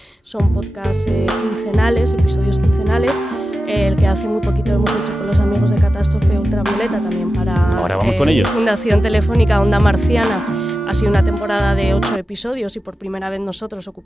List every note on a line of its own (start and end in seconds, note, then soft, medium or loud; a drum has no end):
0.39 0.54 G1 medium
0.39 0.63 A#3 medium
0.39 0.63 D4 medium
0.39 0.63 F4 medium
0.39 0.64 A4 loud
0.39 kick loud
0.39 closed hi-hat medium
0.62 closed hi-hat soft
0.84 0.99 G1 medium
0.84 1.76 A4 loud
0.84 closed hi-hat medium
1.07 1.21 G1 medium
1.07 1.69 A#3 medium
1.07 1.69 D4 medium
1.07 1.69 F4 medium
1.07 1.69 C5 loud
1.07 closed hi-hat medium
1.29 clap loud
1.29 closed hi-hat medium
1.53 closed hi-hat soft
1.73 2.58 A#3 medium
1.73 2.58 C4 medium
1.73 2.59 F4 medium
1.73 3.53 G4 loud
1.73 2.59 G4 medium
1.73 kick medium
1.73 closed hi-hat medium
1.97 2.11 D#2 medium
1.97 closed hi-hat medium
2.19 2.73 C2 medium
2.19 kick loud
2.19 closed hi-hat medium
2.63 3.26 A#3 medium
2.63 3.26 C4 medium
2.63 3.26 F4 medium
2.63 3.26 G4 medium
2.63 kick loud
2.63 closed hi-hat medium
2.86 3.00 D#2 medium
2.86 closed hi-hat medium
3.08 clap loud
3.08 closed hi-hat medium
3.31 3.92 A#3 medium
3.31 3.93 D#4 medium
3.31 3.93 F4 medium
3.31 3.93 D5 medium
3.53 3.99 D#4 medium
3.53 closed hi-hat medium
3.76 3.90 C2 medium
3.76 closed hi-hat medium
3.97 4.21 A#3 medium
3.97 4.21 D4 medium
3.97 4.22 D#4 medium
3.97 4.61 F4 medium
3.97 4.22 F4 loud
3.97 kick loud
3.97 closed hi-hat medium
4.21 closed hi-hat soft
4.43 4.57 C2 medium
4.43 closed hi-hat medium
4.65 4.79 C2 medium
4.65 5.27 D#3 medium
4.65 5.27 A#3 loud
4.65 5.27 D4 medium
4.65 5.28 A4 loud
4.65 closed hi-hat soft
4.87 5.73 D4 medium
4.87 clap loud
4.87 closed hi-hat medium
5.11 closed hi-hat soft
5.32 6.16 A3 medium
5.32 6.17 C4 medium
5.32 6.17 D4 medium
5.32 6.17 G4 medium
5.32 kick medium
5.32 closed hi-hat medium
5.55 5.69 A#2 medium
5.55 closed hi-hat medium
5.77 6.63 D4 medium
5.77 kick loud
5.77 closed hi-hat medium
6.00 6.14 D2 medium
6.21 6.84 A3 medium
6.21 6.84 C4 medium
6.21 6.84 D4 medium
6.21 6.85 G4 medium
6.21 kick medium
6.21 closed hi-hat medium
6.45 6.58 A1 medium
6.45 closed hi-hat medium
6.67 clap loud
6.67 closed hi-hat medium
6.89 7.51 A3 medium
6.89 7.51 C4 medium
6.89 7.51 D4 medium
6.89 7.51 G4 loud
7.11 closed hi-hat medium
7.34 7.48 A1 medium
7.34 closed hi-hat soft
7.55 7.70 G1 loud
7.55 7.79 A#3 loud
7.55 7.79 D4 medium
7.55 7.80 F4 medium
7.55 7.80 A4 loud
7.55 kick loud
7.55 closed hi-hat medium
7.79 closed hi-hat soft
8.01 8.15 G1 medium
8.01 closed hi-hat medium
8.23 8.37 G1 medium
8.23 8.85 A#3 medium
8.23 8.85 D4 medium
8.23 8.86 F4 medium
8.23 8.86 C5 loud
8.23 closed hi-hat medium
8.46 clap loud
8.46 closed hi-hat medium
8.68 closed hi-hat soft
8.90 9.75 A#3 medium
8.90 9.75 C4 medium
8.90 9.75 F4 medium
8.90 9.37 G4 loud
8.90 9.75 G4 medium
8.90 kick medium
8.90 closed hi-hat medium
9.13 9.27 D#2 medium
9.13 closed hi-hat soft
9.35 9.89 C2 medium
9.35 9.82 F4 loud
9.35 kick loud
9.35 closed hi-hat medium
9.79 10.42 A#3 medium
9.79 10.42 C4 medium
9.79 10.27 D#4 medium
9.79 10.42 F4 medium
9.79 10.43 G4 medium
9.79 kick loud
9.79 closed hi-hat medium
10.03 10.17 D#2 medium
10.03 closed hi-hat medium
10.24 11.16 D4 loud
10.24 clap loud
10.24 closed hi-hat medium
10.47 11.10 D#3 medium
10.47 11.09 A#3 medium
10.47 11.09 D4 medium
10.47 11.10 F4 loud
10.69 closed hi-hat medium
10.92 11.06 C2 loud
10.92 closed hi-hat medium
11.14 11.37 A#3 medium
11.14 11.38 D4 medium
11.14 11.38 D#4 medium
11.14 11.58 F4 loud
11.14 11.38 F4 loud
11.14 kick loud
11.14 closed hi-hat medium
11.37 closed hi-hat soft
11.59 11.73 C2 medium
11.59 12.16 F4 medium
11.59 closed hi-hat medium
11.82 11.96 C2 medium
11.82 12.16 A#3 medium
11.82 12.16 D4 medium
11.82 12.16 D#4 medium
11.82 12.16 A4 loud
11.82 closed hi-hat soft
12.04 clap loud
12.04 closed hi-hat medium